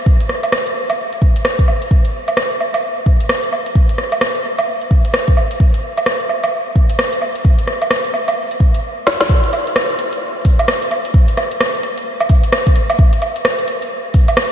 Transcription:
0.06 kick
0.21 closed hi-hat
0.29 cross-stick
0.43 closed hi-hat, low woodblock
0.52 cross-stick
0.67 closed hi-hat
0.90 closed hi-hat, low woodblock
1.13 closed hi-hat
1.22 kick
1.36 closed hi-hat
1.45 cross-stick
1.59 kick, closed hi-hat
1.68 low woodblock
1.82 closed hi-hat
1.91 kick
2.05 closed hi-hat
2.28 closed hi-hat, low woodblock
2.37 cross-stick
2.51 closed hi-hat
2.60 low woodblock
2.74 closed hi-hat, low woodblock
3.06 kick
3.20 closed hi-hat
3.29 cross-stick
3.44 closed hi-hat
3.52 low woodblock
3.66 closed hi-hat
3.75 kick
3.89 closed hi-hat
3.98 cross-stick
4.12 closed hi-hat, low woodblock
4.21 cross-stick
4.35 closed hi-hat
4.58 closed hi-hat, low woodblock
4.81 closed hi-hat
4.91 kick
5.05 closed hi-hat
5.14 cross-stick
5.28 kick, closed hi-hat
5.37 low woodblock
5.51 closed hi-hat
5.60 kick
5.74 closed hi-hat
5.98 closed hi-hat, low woodblock
6.06 cross-stick
6.20 closed hi-hat
6.29 low woodblock
6.44 closed hi-hat, low woodblock
6.76 kick
6.90 closed hi-hat
6.99 cross-stick
7.13 closed hi-hat
7.22 low woodblock
7.36 closed hi-hat
7.45 kick
7.59 closed hi-hat
7.68 cross-stick
7.82 closed hi-hat, low woodblock
7.91 cross-stick
8.05 closed hi-hat
8.14 low woodblock
8.28 closed hi-hat, low woodblock
8.51 closed hi-hat
8.60 kick
8.74 closed hi-hat
9.07 snare
9.21 snare
9.29 kick
9.44 closed hi-hat
9.53 open hi-hat, low woodblock
9.67 closed hi-hat
9.76 cross-stick
9.90 closed hi-hat
9.99 open hi-hat
10.13 closed hi-hat
10.45 kick, open hi-hat
10.59 closed hi-hat, low woodblock
10.68 cross-stick
10.82 closed hi-hat
10.91 open hi-hat, low woodblock
11.05 closed hi-hat
11.14 kick
11.28 closed hi-hat
11.37 cross-stick, open hi-hat, low woodblock
11.52 closed hi-hat
11.61 cross-stick
11.75 closed hi-hat
11.83 open hi-hat
11.98 closed hi-hat
12.20 closed hi-hat, low woodblock
12.29 kick, open hi-hat
12.44 closed hi-hat
12.52 cross-stick
12.67 kick, closed hi-hat
12.76 open hi-hat
12.90 closed hi-hat, low woodblock
12.99 kick
13.13 closed hi-hat
13.22 open hi-hat, low woodblock
13.36 closed hi-hat
13.45 cross-stick
13.59 closed hi-hat
13.68 open hi-hat
13.82 closed hi-hat
14.14 kick, open hi-hat
14.28 closed hi-hat, low woodblock
14.37 cross-stick

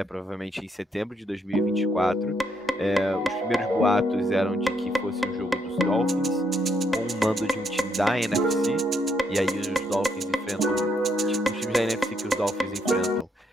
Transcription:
1.53 G#3 D#4 F#4
1.58 B4
2.40 cross-stick
2.69 cross-stick
2.96 cross-stick
3.13 F#5 B5
3.26 D#5 G#5, cross-stick
3.41 B4 F5
3.54 C#5 F#5, cross-stick
3.69 A#4 D#5
3.80 G#3 B3 F#4
3.85 A#4
4.67 cross-stick
4.95 cross-stick
5.23 cross-stick
5.52 cross-stick
5.78 F#3 C#4 D#4, cross-stick
5.83 B4
6.09 shaker
6.25 shaker
6.53 shaker
6.66 shaker
6.81 shaker
6.93 cross-stick, shaker
7.09 shaker
7.22 cross-stick, shaker
7.37 shaker
7.49 cross-stick, shaker
7.66 shaker
7.78 cross-stick, shaker
7.94 shaker
8.07 cross-stick
8.22 shaker
8.33 G#3 C#4 F4, shaker
8.38 A4
8.44 A#4
8.51 shaker
8.64 shaker
8.79 shaker
8.92 shaker
9.07 shaker
9.20 cross-stick
9.35 shaker
9.48 cross-stick, shaker
9.63 shaker
9.76 cross-stick, shaker
9.92 shaker
10.05 cross-stick, shaker
10.21 shaker
10.34 cross-stick
10.49 shaker
10.59 G#3 D4 F#4, shaker
10.64 D#4 B4
10.77 shaker
11.05 shaker
11.19 shaker
11.34 shaker
11.46 cross-stick, shaker
11.62 shaker
11.75 cross-stick, shaker
11.90 shaker
12.02 cross-stick, shaker
12.19 shaker
12.31 cross-stick, shaker
12.47 shaker
12.60 cross-stick
12.76 shaker
12.85 G#3 B3 F#4, shaker
12.90 A#4
13.04 shaker

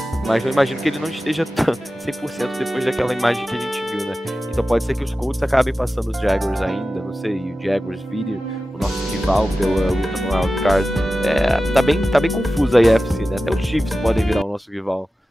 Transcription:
Already playing: C3 E3 C4 D4 E4 B4 D5 G5 A5 B5
0.13 C2, shaker
0.23 G3 D4 F#4 A4 B4, downlifter, shaker
0.40 shaker
0.52 shaker
0.66 shaker
0.78 shaker
0.94 shaker
1.05 shaker
1.20 shaker
1.33 shaker
1.46 shaker
1.59 shaker
1.73 shaker
1.80 E4
1.85 D4, shaker
2.00 shaker
2.13 shaker
2.27 shaker
2.38 G3 D4 F#4 A4 D5, shaker
2.54 shaker
2.66 shaker
2.81 shaker
2.93 shaker
3.08 shaker
3.20 G4, shaker
3.34 shaker
3.47 A4, shaker
3.60 shaker
3.73 shaker
3.88 shaker
4.00 shaker
4.15 shaker
4.25 A#2 A#3 D4 A4 C5, shaker
4.42 shaker
4.53 A#1, shaker
4.68 shaker
4.80 shaker
4.95 shaker
5.07 shaker
5.22 shaker
5.34 shaker
5.48 shaker
5.61 shaker
5.75 shaker
5.87 shaker
6.02 shaker
6.14 C5 F5, shaker
6.29 E5 A5, shaker
6.41 D5 G5, shaker
6.56 C5 F5, shaker
6.66 C3 C4 D4 E4 B4, swell
8.80 G1 G3 A3 B3 D4 F#4 A4 A#4, kick, crash, downlifter, low conga, shaker
8.90 B4
8.97 shaker
9.09 high conga, shaker
9.23 G1, cross-stick, shaker
9.35 kick, shaker
9.50 F#1, high conga, shaker
9.62 D4, cross-stick, low conga, shaker
9.77 G1, shaker
9.89 A1 F#4, kick, low conga, shaker
10.03 cross-stick, shaker
10.16 high conga, shaker
10.31 G1 G4, shaker
10.42 A4, kick, low conga, shaker
10.57 cross-stick, high conga, shaker
10.69 F#1 B4, cross-stick, open hi-hat, shaker
10.85 shaker
10.95 G1 G3 D4 F#4 A4 D5, kick, low conga, shaker
11.11 shaker
11.23 high conga, shaker
11.38 G1, shaker
11.50 kick, shaker
11.64 G1, high conga, shaker
11.76 low conga, shaker
11.91 A1, cross-stick, shaker
12.03 G1, kick, low conga, shaker
12.17 shaker
12.30 high conga, shaker
12.45 F#1, cross-stick, shaker
12.57 kick, low conga, shaker
12.72 high conga, shaker
12.82 A#1 A#2 C3 A#3 C4 D4 A4 C5, cross-stick, open hi-hat, shaker
12.90 D4
12.99 shaker
13.10 A#1, kick, low conga, shaker
13.25 shaker
13.37 high conga, shaker
13.52 A#1, cross-stick, shaker
13.64 kick, shaker
13.79 A1, high conga, shaker
13.91 D4, cross-stick, low conga, shaker
14.06 A#1, shaker
14.17 D2 F4, kick, low conga, shaker
14.32 cross-stick, shaker

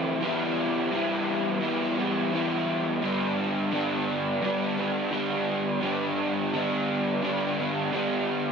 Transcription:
Already playing: E3 A3 C4 E4
0.21 E3 G3 B3 E4
0.91 E3 G3 B3 E4
1.61 E3 G3 B3 E4
1.97 G3 B3 E4
2.32 E3 G3 B3 E4
3.02 G2 D3 G3 B3 D4
3.71 D3 G3 B3 D4
4.42 G2 D3 G3 B3 D4
4.77 G3 B3 D4
5.11 D3 G3 B3 D4
5.80 G2 D3 G3 B3 D4
6.53 D3 G3 B3 D4
7.22 G2 D3 G3 B3 D4
7.57 G3 B3 D4
7.92 D3 G3 B3 D4

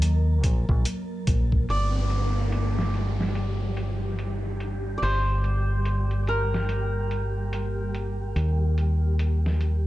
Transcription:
Already playing: D#2 F#3 A#3 A#4 D#5 A6
0.02 closed hi-hat
0.44 A#1, kick, closed hi-hat
0.69 A#1, kick
0.85 closed hi-hat
1.27 A#1, kick, closed hi-hat
1.52 kick
1.69 G1 G3 A#3 G4 A#4 D5, closed hi-hat, downlifter
2.10 closed hi-hat
2.52 closed hi-hat
2.79 snare
2.94 closed hi-hat
3.21 snare
3.35 closed hi-hat
3.77 closed hi-hat
4.19 closed hi-hat
4.60 closed hi-hat
4.98 D5
5.02 G1 C5, open hi-hat
5.44 closed hi-hat
5.85 closed hi-hat
6.11 closed hi-hat
6.27 A#4, closed hi-hat
6.54 snare
6.69 closed hi-hat
7.11 closed hi-hat
7.53 closed hi-hat
7.95 closed hi-hat
8.36 D#2, closed hi-hat
8.78 closed hi-hat
9.19 closed hi-hat
9.46 snare
9.61 closed hi-hat

